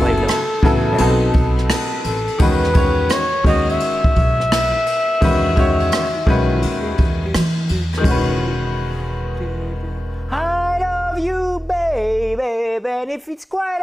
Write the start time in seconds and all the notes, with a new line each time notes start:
Already playing: F#1 C#3 F#3 B3 E4 A4
0.28 cross-stick, hi-hat pedal, ride
0.62 A1 C#3 F#3 B3 E4 A4, kick, ride
0.97 B1 F#3 B3 C4 D#4 A4, ride
1.33 B1, kick, ride
1.58 cross-stick
1.70 cross-stick, hi-hat pedal, ride
2.04 A1 A4, ride
2.27 ride
2.38 E2 D#3 G#3 C#4 F#4 B4, kick, ride
2.64 cross-stick
2.73 D#3 G#3 C#4 F#4 C#5, kick, ride
3.09 C#5, cross-stick, hi-hat pedal, ride
3.44 D#2 D#3 G#3 C#4 F#4 C#5 D#5, kick, ride
3.69 E5, ride
3.80 ride
4.04 kick
4.16 B1, kick, ride
4.40 cross-stick
4.52 cross-stick, hi-hat pedal, ride
4.86 ride
5.21 E2 D#3 G#3 C#4 F#4 B4, kick, ride
5.56 D#3 G#3 C#4 F#4 C#5, kick, ride
5.80 ride
5.92 cross-stick, hi-hat pedal, ride
6.26 B1 D#3 G#3 C#4 F#4 B4, kick, ride
6.62 D#2, ride
6.98 E2, kick, ride
7.34 E3, cross-stick, hi-hat pedal, ride
7.69 E2, ride
7.92 cross-stick, ride
7.97 D#3 G#3
8.04 E1 C#4 F#4, kick, ride
8.11 B4